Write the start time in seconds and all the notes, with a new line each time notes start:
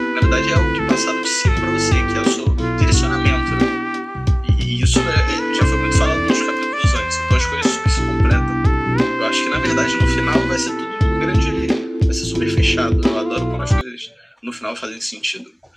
Already playing: B3 C4 E4 G4 B4
0.20 D2 C4 E4 F4 A4, kick, closed hi-hat
0.25 C5
0.56 B4, kick, closed hi-hat
0.79 D2 A4
0.89 C5, snare, closed hi-hat
1.23 B4, closed hi-hat
1.45 A1 A4, kick
1.56 G1 B3 E4 F4 A4, closed hi-hat
1.91 G4, kick, closed hi-hat
2.24 snare, closed hi-hat
2.47 kick
2.57 B1 B3 E4 F4 A4, open hi-hat
2.81 E4, kick
2.92 C2 B3 D4 E4 G4, kick, closed hi-hat
3.26 kick, closed hi-hat
3.48 B1
3.60 snare, closed hi-hat
3.94 closed hi-hat
4.15 C2
4.27 kick, closed hi-hat
4.49 muted upright bass stroke, kick
4.59 B1, closed hi-hat
4.83 kick
4.94 A4, snare, closed hi-hat
5.16 kick
5.26 B3 D4 E4 A4, open hi-hat
5.39 B4
5.58 C2 C4 D4 E4 C5 D5, kick, closed hi-hat
5.95 kick, closed hi-hat
6.06 D5
6.16 E2
6.28 C5, snare, closed hi-hat
6.63 closed hi-hat
6.73 D5
6.84 E2, kick
6.96 C5, closed hi-hat
7.31 kick, closed hi-hat
7.41 B4
7.62 A4, snare, closed hi-hat
7.86 kick
7.96 B1 B3 D4 E4 G4, open hi-hat
8.20 kick
8.30 C2 B3 D4 E4 G4, kick, closed hi-hat
8.64 C4 D4 E4 G4 A4, kick, closed hi-hat
8.86 B1
8.98 C5, snare, closed hi-hat
9.33 closed hi-hat
9.54 C2
9.64 A1 B3 C4 E4 G4 B4, closed hi-hat
9.88 muted upright bass stroke
10.00 B1, kick, closed hi-hat
10.33 snare, closed hi-hat
10.67 A4, closed hi-hat
11.01 D2 C4 E4 F4 A4, kick, closed hi-hat
11.33 C4 E4 F4 A4, kick, closed hi-hat
11.56 D2
11.69 snare, closed hi-hat
12.01 kick, closed hi-hat
12.23 A1
12.34 G1 B3 E4 F4 G4, closed hi-hat
12.43 A4
12.58 kick
12.70 closed hi-hat
12.92 kick
13.03 E4, snare, closed hi-hat
13.25 F4
13.36 B1, closed hi-hat
13.59 D4
13.70 C2 B3 D4 E4 G4, kick, closed hi-hat